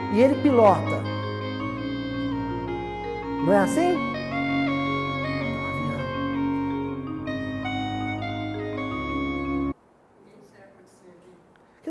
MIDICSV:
0, 0, Header, 1, 5, 480
1, 0, Start_track
1, 0, Tempo, 365854
1, 2091, Time_signature, 5, 2, 24, 8
1, 12758, End_track
2, 0, Start_track
2, 0, Title_t, "Soprano saxophone"
2, 0, Program_c, 0, 64
2, 0, Note_on_c, 0, 70, 72
2, 382, Note_off_c, 0, 70, 0
2, 425, Note_on_c, 0, 72, 68
2, 647, Note_on_c, 0, 73, 70
2, 667, Note_off_c, 0, 72, 0
2, 881, Note_off_c, 0, 73, 0
2, 889, Note_on_c, 0, 75, 73
2, 1113, Note_off_c, 0, 75, 0
2, 1136, Note_on_c, 0, 73, 73
2, 1243, Note_off_c, 0, 73, 0
2, 1371, Note_on_c, 0, 72, 83
2, 1818, Note_off_c, 0, 72, 0
2, 1848, Note_on_c, 0, 72, 79
2, 2096, Note_on_c, 0, 73, 80
2, 2115, Note_off_c, 0, 72, 0
2, 2251, Note_off_c, 0, 73, 0
2, 2251, Note_on_c, 0, 73, 62
2, 2329, Note_on_c, 0, 72, 81
2, 2349, Note_off_c, 0, 73, 0
2, 3043, Note_on_c, 0, 70, 79
2, 3063, Note_off_c, 0, 72, 0
2, 3497, Note_off_c, 0, 70, 0
2, 3505, Note_on_c, 0, 68, 76
2, 4234, Note_on_c, 0, 70, 89
2, 4254, Note_off_c, 0, 68, 0
2, 4698, Note_on_c, 0, 72, 94
2, 4718, Note_off_c, 0, 70, 0
2, 5193, Note_on_c, 0, 73, 87
2, 5213, Note_off_c, 0, 72, 0
2, 5428, Note_off_c, 0, 73, 0
2, 5434, Note_on_c, 0, 75, 87
2, 5666, Note_on_c, 0, 77, 94
2, 5686, Note_off_c, 0, 75, 0
2, 6133, Note_on_c, 0, 73, 100
2, 6153, Note_off_c, 0, 77, 0
2, 6871, Note_on_c, 0, 75, 86
2, 6891, Note_off_c, 0, 73, 0
2, 7100, Note_on_c, 0, 73, 87
2, 7120, Note_off_c, 0, 75, 0
2, 7824, Note_off_c, 0, 73, 0
2, 7850, Note_on_c, 0, 72, 73
2, 8333, Note_on_c, 0, 70, 68
2, 8352, Note_off_c, 0, 72, 0
2, 9050, Note_off_c, 0, 70, 0
2, 9542, Note_on_c, 0, 75, 81
2, 9988, Note_off_c, 0, 75, 0
2, 10030, Note_on_c, 0, 78, 97
2, 10696, Note_off_c, 0, 78, 0
2, 10781, Note_on_c, 0, 77, 75
2, 11273, Note_on_c, 0, 75, 71
2, 11293, Note_off_c, 0, 77, 0
2, 11484, Note_off_c, 0, 75, 0
2, 11509, Note_on_c, 0, 73, 76
2, 12758, Note_off_c, 0, 73, 0
2, 12758, End_track
3, 0, Start_track
3, 0, Title_t, "French horn"
3, 0, Program_c, 1, 60
3, 9278, Note_on_c, 1, 63, 72
3, 11697, Note_on_c, 1, 65, 94
3, 11717, Note_off_c, 1, 63, 0
3, 12758, Note_off_c, 1, 65, 0
3, 12758, End_track
4, 0, Start_track
4, 0, Title_t, "Marimba"
4, 0, Program_c, 2, 12
4, 0, Note_on_c, 2, 60, 62
4, 344, Note_off_c, 2, 60, 0
4, 428, Note_on_c, 2, 60, 62
4, 826, Note_off_c, 2, 60, 0
4, 903, Note_on_c, 2, 63, 73
4, 1101, Note_off_c, 2, 63, 0
4, 1127, Note_on_c, 2, 63, 80
4, 1535, Note_off_c, 2, 63, 0
4, 1614, Note_on_c, 2, 68, 66
4, 1816, Note_off_c, 2, 68, 0
4, 1849, Note_on_c, 2, 60, 60
4, 2052, Note_off_c, 2, 60, 0
4, 2099, Note_on_c, 2, 63, 78
4, 2298, Note_off_c, 2, 63, 0
4, 2334, Note_on_c, 2, 61, 67
4, 2736, Note_off_c, 2, 61, 0
4, 2810, Note_on_c, 2, 61, 63
4, 3210, Note_off_c, 2, 61, 0
4, 3276, Note_on_c, 2, 65, 72
4, 3481, Note_off_c, 2, 65, 0
4, 3517, Note_on_c, 2, 65, 78
4, 3922, Note_off_c, 2, 65, 0
4, 3988, Note_on_c, 2, 70, 74
4, 4192, Note_off_c, 2, 70, 0
4, 4228, Note_on_c, 2, 61, 65
4, 4431, Note_off_c, 2, 61, 0
4, 4452, Note_on_c, 2, 61, 80
4, 4661, Note_off_c, 2, 61, 0
4, 4698, Note_on_c, 2, 58, 71
4, 5105, Note_off_c, 2, 58, 0
4, 5180, Note_on_c, 2, 58, 64
4, 5585, Note_off_c, 2, 58, 0
4, 5658, Note_on_c, 2, 61, 77
4, 5862, Note_off_c, 2, 61, 0
4, 5897, Note_on_c, 2, 61, 78
4, 6304, Note_off_c, 2, 61, 0
4, 6380, Note_on_c, 2, 68, 70
4, 6583, Note_off_c, 2, 68, 0
4, 6627, Note_on_c, 2, 60, 56
4, 6827, Note_off_c, 2, 60, 0
4, 6854, Note_on_c, 2, 61, 76
4, 7059, Note_off_c, 2, 61, 0
4, 7089, Note_on_c, 2, 58, 65
4, 7500, Note_off_c, 2, 58, 0
4, 7574, Note_on_c, 2, 58, 60
4, 7987, Note_off_c, 2, 58, 0
4, 8054, Note_on_c, 2, 61, 73
4, 8265, Note_off_c, 2, 61, 0
4, 8307, Note_on_c, 2, 61, 75
4, 8719, Note_off_c, 2, 61, 0
4, 8797, Note_on_c, 2, 68, 67
4, 9001, Note_off_c, 2, 68, 0
4, 9033, Note_on_c, 2, 60, 53
4, 9241, Note_off_c, 2, 60, 0
4, 9276, Note_on_c, 2, 63, 76
4, 9485, Note_off_c, 2, 63, 0
4, 9524, Note_on_c, 2, 60, 66
4, 9937, Note_off_c, 2, 60, 0
4, 10014, Note_on_c, 2, 60, 60
4, 10422, Note_off_c, 2, 60, 0
4, 10504, Note_on_c, 2, 63, 72
4, 10704, Note_off_c, 2, 63, 0
4, 10740, Note_on_c, 2, 63, 78
4, 11143, Note_off_c, 2, 63, 0
4, 11208, Note_on_c, 2, 68, 74
4, 11413, Note_off_c, 2, 68, 0
4, 11452, Note_on_c, 2, 60, 64
4, 11654, Note_off_c, 2, 60, 0
4, 11696, Note_on_c, 2, 63, 79
4, 11896, Note_off_c, 2, 63, 0
4, 11927, Note_on_c, 2, 61, 72
4, 12330, Note_off_c, 2, 61, 0
4, 12397, Note_on_c, 2, 61, 67
4, 12758, Note_off_c, 2, 61, 0
4, 12758, End_track
5, 0, Start_track
5, 0, Title_t, "Double bass"
5, 0, Program_c, 3, 43
5, 0, Note_on_c, 3, 44, 75
5, 2084, Note_on_c, 3, 34, 74
5, 2104, Note_off_c, 3, 44, 0
5, 4464, Note_on_c, 3, 30, 75
5, 4484, Note_off_c, 3, 34, 0
5, 9278, Note_on_c, 3, 32, 71
5, 9298, Note_off_c, 3, 30, 0
5, 11707, Note_on_c, 3, 37, 71
5, 11727, Note_off_c, 3, 32, 0
5, 12758, Note_off_c, 3, 37, 0
5, 12758, End_track
0, 0, End_of_file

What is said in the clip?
e ele pilota. Não é assim? Tem um avião. Quer